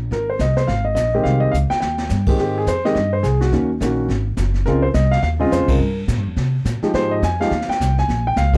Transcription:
0.11 G#1 A#4, brush sweep, kick, snare
0.30 C5
0.39 C2 D#5, kick, snare, hi-hat pedal
0.56 C5, snare
0.67 G#1 F5, brush sweep, kick, snare
0.85 D#5
0.95 A#1 D#5, kick, snare, hi-hat pedal
1.14 D#3 G#3 C4 G4
1.24 C2 F5, brush sweep, kick, snare
1.40 D#5
1.52 C#2 F5, hi-hat pedal
1.70 G5, snare
1.80 D#2 G5, snare
1.98 snare
2.09 G2, snare, hi-hat pedal
2.26 D#3 G#3 C4 G4, kick, crash
2.38 G#2 G4, brush sweep, snare
2.58 G#4
2.66 F2 C5, kick, snare, hi-hat pedal
2.85 D#3 G#3 C4 G4 D#5, snare
2.95 G2 D#5, brush sweep, kick, snare
3.13 C5
3.23 C2 G#4, kick, snare, hi-hat pedal
3.41 F#4, snare
3.52 D#2 D#3 A#3 C#4 F#4, brush sweep, kick, snare
3.80 A#1 D#3 A#3 C#4 F#4, kick, snare, hi-hat pedal
4.09 G#1, brush sweep, kick, snare
4.37 F#1, kick, snare, hi-hat pedal
4.54 snare
4.65 C#2 C#3 G#3 C4 F4 A#4, brush sweep, kick, snare
4.82 C5
4.94 C2 D#5, kick, snare, hi-hat pedal
5.11 F5, snare
5.22 D#2 F5, brush sweep, kick, snare
5.39 C#3 G#3 C4 F4 D#5
5.51 F2 C5, kick, snare, hi-hat pedal
5.60 C#2
5.68 C2 A#4, kick, ride
5.79 G2, brush sweep
6.08 A#2, kick, snare, hi-hat pedal
6.17 G2
6.26 F2
6.36 C3, brush sweep, kick, snare
6.65 A#2, kick, snare, hi-hat pedal
6.82 F3 G#3 D#4 G4, muted upright bass stroke, snare
6.93 G#2 C5, brush sweep, kick, snare
7.11 D#5
7.22 F2 G#5, kick, snare, hi-hat pedal
7.40 F3 G#3 D#4 G4 F5, snare
7.51 D#2, brush sweep, kick, snare
7.61 snare
7.68 G5, muted upright bass stroke, snare
7.80 C2, kick, snare, hi-hat pedal
7.98 G#5, snare
8.08 A#1, brush sweep, kick, snare
8.27 G5
8.36 C#2 F5, kick, snare, hi-hat pedal
8.54 D#3, kick, ride

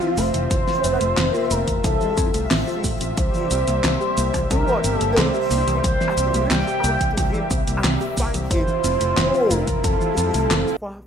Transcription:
Already playing: C3 F3 C4 F4 E5
0.01 F4, shaker
0.17 F1 A3 C5, open hi-hat, shaker
0.34 F1 E3, closed hi-hat, shaker
0.51 F1 E3, kick, closed hi-hat, shaker
0.68 E3, snare, shaker
0.84 F1 C4, closed hi-hat, shaker
1.01 F1 A3, closed hi-hat, shaker
1.17 F1 C4, snare, clap, closed hi-hat, shaker
1.34 F4, shaker
1.51 F1 A3 A#4, closed hi-hat, shaker
1.67 F1 E3, kick, closed hi-hat, shaker
1.84 C2 E3 A4, kick, closed hi-hat, shaker
2.01 E3, shaker
2.17 F2 C4, kick, closed hi-hat, shaker
2.34 C2 A3, closed hi-hat, shaker
2.51 A1 C4, snare, clap, closed hi-hat, shaker
2.67 F4, shaker
2.84 A1 A3, kick, open hi-hat, shaker
3.01 A1 E3, closed hi-hat, shaker
3.17 C2 E3 G3 A#3 G4 C5, kick, closed hi-hat, shaker
3.34 E3, shaker
3.51 C2 C4, closed hi-hat, shaker
3.68 C2 A#3, closed hi-hat, shaker
3.84 C2 C4, snare, clap, closed hi-hat, shaker
4.01 G4, shaker
4.17 C2 A#3, closed hi-hat, shaker
4.34 C2 E3, kick, closed hi-hat, shaker
4.51 C2 E3 A#4, kick, closed hi-hat, shaker
4.67 E3, shaker
4.84 G1 C4, closed hi-hat, shaker
4.95 A4
5.01 G1 A#3, closed hi-hat, shaker
5.17 C2 C4 C5, snare, clap, closed hi-hat, shaker
5.34 G4, shaker
5.51 C2 A#3, open hi-hat, shaker
5.67 C2 E3, closed hi-hat, shaker
5.84 C2 E3 C5, kick, closed hi-hat, shaker
6.01 E3, snare, shaker
6.17 C2 C4, closed hi-hat, shaker
6.34 C2 A#3, closed hi-hat, shaker
6.51 C2 C4 G5, snare, clap, closed hi-hat, shaker
6.67 G4, shaker
6.84 C2 A#3, closed hi-hat, shaker
7.01 C2 E3, kick, closed hi-hat, shaker
7.17 C2 E3, kick, closed hi-hat, shaker
7.34 E3, shaker
7.51 C2 C4, kick, closed hi-hat, shaker
7.67 C2 A#3, closed hi-hat, shaker
7.84 C2 C4, snare, clap, closed hi-hat, shaker
8.01 G4, shaker
8.17 C2 A#3, kick, open hi-hat, shaker
8.34 C2 E3, closed hi-hat, shaker
8.51 F1 E3 F3 C4 E4 F4 C5, kick, closed hi-hat, shaker
8.68 E3, shaker
8.84 F1 C4, closed hi-hat, shaker
9.01 F1 A3, closed hi-hat, shaker
9.17 F1 C4, snare, clap, closed hi-hat, shaker
9.34 F4, shaker
9.51 F1 A3 A#4, closed hi-hat, shaker
9.67 F1 E3, kick, closed hi-hat, shaker
9.84 F1 E3 A4, kick, closed hi-hat, shaker
10.01 E3, shaker
10.17 F2 C4, closed hi-hat, shaker
10.34 C2 A3, closed hi-hat, shaker
10.51 F1 C4, snare, clap, closed hi-hat, shaker
10.67 F4, shaker

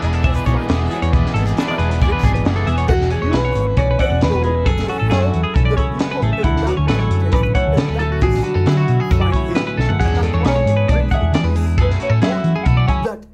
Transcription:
Already playing: E2 E3 D4 G#4
0.01 E1 G#3 B3 E4 G#4 D5, closed hi-hat
0.13 A4, closed hi-hat
0.22 E3 G#3 B3 E4 G#4 D5 E5, kick, closed hi-hat
0.27 G#4
0.36 B4
0.45 B1 B2 G#3 B3 E4 G#4 C#5 D5, kick, closed hi-hat
0.57 B4
0.67 E1 B3 E4 G#4 D5, snare, closed hi-hat
0.80 A4
0.90 E2 G#4, closed hi-hat
1.02 E2 C#5, closed hi-hat
1.13 E1 E3 G#3 B3 E4 G#4 B4 D5, kick, closed hi-hat
1.26 snare
1.34 G#1 B3 E4 G#4 A4 D5, closed hi-hat
1.46 G#4, closed hi-hat
1.56 E3 B3 D4 E4 G#4 D5, snare, closed hi-hat
1.68 D5
1.78 E1 G#3 B4 D5, closed hi-hat
1.82 B3 E4 G#4
1.91 closed hi-hat
2.01 E3 G#3 B3 E4 G#4 D5, kick, closed hi-hat
2.12 B4
2.23 G#1 B2 G#3 B3 E4 G#4 D5, kick, closed hi-hat
2.34 B4, closed hi-hat
2.45 F#1 B3 E4 G#4 D5, snare, closed hi-hat
2.56 A4
2.66 E1 E2 G#4 E5, closed hi-hat
2.77 C#5, closed hi-hat
2.87 E1 E2 F#4 F#5, kick, crash
3.01 snare
3.10 C#4 G#4 D5, closed hi-hat
3.22 E1 C#5
3.31 B1 E3 F#4 B4, snare, closed hi-hat
3.45 C#5
3.55 G#1, closed hi-hat
3.67 B4
3.77 B1 C#4 C#5 D5, kick, closed hi-hat
3.91 B4
3.99 B2 E4 D5 F#5, kick, closed hi-hat
4.10 E1 F#4
4.21 E2 C#4 B4 D5, snare, closed hi-hat
4.32 E1 B4
4.43 G#3 G#4 B4, closed hi-hat
4.55 E4
4.66 F#1 F#2 G#4 A4, kick, closed hi-hat
4.79 snare
4.88 C#4 F#4 A4, closed hi-hat
5.00 A1 A4
5.10 F#2 F#3 E4 G#4, snare, closed hi-hat
5.22 F#4
5.34 E2, closed hi-hat
5.44 G#4
5.54 B1 C#4 A4, kick, closed hi-hat
5.65 D5
5.77 C#3 E4 C#5, kick, closed hi-hat
5.99 B3 B4, snare, closed hi-hat
6.12 C#4 B4
6.22 A1 A3 G#4, closed hi-hat
6.33 E5
6.43 D2 D3 E4 F#5, kick, closed hi-hat
6.56 snare
6.66 C#4 F#4 D5, closed hi-hat
6.77 D2 C#5
6.87 A1 F#3 E4 A4 B4, snare, closed hi-hat
6.99 C#5
7.10 F#2, closed hi-hat
7.22 B4
7.32 A1 C#4 B4 D5, kick, closed hi-hat
7.43 B4
7.55 A2 E4 C#5 F#5, kick, closed hi-hat
7.67 D2
7.76 D3 B3 A4 D5, snare, closed hi-hat
7.89 D2 C#4 B4
7.99 A3 A4, closed hi-hat
8.12 F#4
8.21 A1 D3 F#4 G#4, kick, closed hi-hat
8.34 snare
8.43 B3 F#4, closed hi-hat
8.54 F#2 C#4 A4
8.66 D3 F#3 E4 G#4, snare, closed hi-hat
8.77 F#4
8.88 B2, closed hi-hat
9.00 G#4
9.11 F#2 C#4 A4, kick, closed hi-hat
9.21 D5
9.32 A2 E4 C#5, kick, closed hi-hat
9.55 B3 B4, snare, closed hi-hat
9.67 C#4 B4
9.77 B1 A3 A4, snare
9.89 F#5, floor tom
9.99 E2 G#3 C#4 G#4 F#5, kick, closed hi-hat, crash
10.04 D4
10.13 snare
10.23 B3 A4 D5, closed hi-hat
10.33 E2 D4 C#5
10.45 B1 G#3 G#4 B4 C#5, snare, closed hi-hat
10.55 C#5
10.66 G#2, closed hi-hat
10.77 B4
10.88 B1 D4 D5, kick, closed hi-hat
11.00 B4
11.11 E2 G#4 E5 F#5, kick, closed hi-hat
11.22 E2
11.32 E3 D5, snare, closed hi-hat
11.44 E2 B4
11.56 E2 G#4, closed hi-hat
11.66 E4
11.78 F#2 F#3 A3 C#4 G#4 B4, kick, closed hi-hat
11.82 E4
11.90 snare
12.00 B3 F#4 C#5, closed hi-hat
12.10 A2 C#4 A4
12.22 F#3 E4 G#4 E5, snare, closed hi-hat
12.33 F#4
12.44 E3, closed hi-hat
12.56 G#4
12.64 B2 A4 F#5, kick, closed hi-hat
12.68 B3
12.77 C#4 D5
12.88 C#3 E4 C#5 G#5, kick, closed hi-hat

